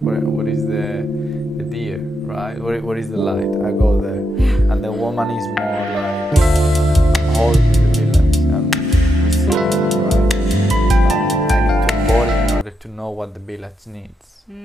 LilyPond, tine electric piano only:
\new Staff \with { instrumentName = "Tine electric piano" } { \time 4/4 \key d \dorian \tempo 4 = 76 << { r1 | r2 r8 a''8 f''8 d''8 | r1 | r4. b''16 g''16 a''8 g''16 f''16 e''8 e''8 | } \\ { <d a e' f' c''>1 | <g d' f' a' b' e''>1 | <d d' f' c'' e''>1 | <g f' a' b' e''>1 | } >> }